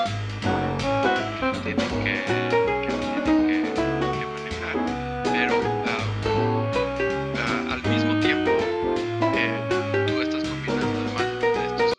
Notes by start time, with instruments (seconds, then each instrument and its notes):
0.05 upright bass G#1, kick, hi-hat pedal, ride
0.29 ride
0.42 upright bass F#1, grand piano A3 C#4 D#4 F#4 A4, alto saxophone F#4, kick, ride
0.68 alto saxophone A3
0.79 upright bass A1, kick, hi-hat pedal, ride
0.83 alto saxophone C#4
1.02 grand piano G#3 C4 E4 F#4 B4, alto saxophone F#4, muted upright bass stroke, ride
1.16 upright bass G#1, kick, ride
1.20 alto saxophone E4
1.39 alto saxophone C4, muted upright bass stroke, kick
1.52 upright bass F#1, hi-hat pedal, high tom
1.66 high tom
1.78 snare
1.89 upright bass G#1, grand piano G#3 B3 D#4 F#4 A#4, alto saxophone C#4, kick, crash
2.14 snare
2.27 upright bass A#1, grand piano G#3 B3 D#4 F#4 B4, hollow-body jazz guitar F#4, kick, hi-hat pedal, ride
2.50 hollow-body jazz guitar A#4, ride
2.64 upright bass B1, hollow-body jazz guitar G#4, kick
2.88 grand piano G#3 B3 D#4 F#4 G#4, snare
3.01 upright bass E2, kick, hi-hat pedal, ride
3.17 hollow-body jazz guitar D4
3.25 hollow-body jazz guitar D#4, kick, crash
3.37 upright bass D#2, alto saxophone B3
3.52 snare
3.62 grand piano A3 C#4 D#4 F#4 A4, snare
3.75 upright bass C#2, hollow-body jazz guitar E4, kick, hi-hat pedal, ride
4.00 hollow-body jazz guitar F#4, snare
4.13 upright bass D2, alto saxophone A3, kick, ride
4.37 ride
4.50 upright bass E2, kick, hi-hat pedal, ride
4.73 grand piano B3 C#4 D#4 E4 G#4
4.86 upright bass C#2, alto saxophone B3, kick, ride
5.24 upright bass B1, grand piano B3 C#4 D#4 E4 G#4, hollow-body jazz guitar G#4, kick, hi-hat pedal, ride
5.49 hollow-body jazz guitar A#4, snare, ride
5.59 upright bass A#1, hollow-body jazz guitar G4, kick, ride
5.65 hollow-body jazz guitar G#4
5.72 upright bass G#1
5.85 upright bass E1, snare
5.98 upright bass G#1, kick, snare, hi-hat pedal, ride
6.22 hollow-body jazz guitar A4, kick, crash
6.34 upright bass A1, grand piano B3 C#4 E4 F#4 G4, alto saxophone C#4
6.72 upright bass B1, hollow-body jazz guitar B4, hi-hat pedal, ride
6.96 hollow-body jazz guitar G4, ride
7.09 upright bass C#2, kick, ride
7.34 snare
7.46 upright bass E2, grand piano B3 C#4 E4 F#4 G4, kick, snare, hi-hat pedal, ride
7.70 kick, ride
7.83 upright bass G#2, grand piano A#3 B3 D#4 F#4 G#4, alto saxophone D#4, kick, ride
8.21 upright bass F#2, hollow-body jazz guitar F#4, kick, hi-hat pedal, ride
8.45 grand piano A3 C4 D#4 F4 G4, hollow-body jazz guitar A#4, ride
8.57 upright bass F2, alto saxophone F4, kick, snare, ride
8.61 hollow-body jazz guitar A4
8.82 grand piano A3 C4 D#4 F4 G4, kick
8.95 upright bass A2, kick, hi-hat pedal, ride
9.20 hollow-body jazz guitar E4, snare
9.27 alto saxophone C4
9.32 upright bass A#2, grand piano G#3 A#3 C#4 E4 G#4, alto saxophone C#4, kick, ride
9.70 upright bass G#2, hollow-body jazz guitar F#4, kick, hi-hat pedal, ride
9.94 hollow-body jazz guitar G4
10.05 upright bass E2, alto saxophone D#4, kick, ride
10.44 upright bass C#2, kick, hi-hat pedal, ride
10.67 grand piano G#3 B3 D#4 F#4 A#4, snare, ride
10.80 upright bass G#1, grand piano G#3 B3 D#4 F#4 A#4, alto saxophone B3, kick, ride
10.93 snare
11.06 snare
11.17 upright bass A#1, hollow-body jazz guitar F#4, kick, hi-hat pedal, ride
11.40 hollow-body jazz guitar A#4, ride
11.54 upright bass B1, hollow-body jazz guitar G#4, kick, ride
11.78 hollow-body jazz guitar A#4, snare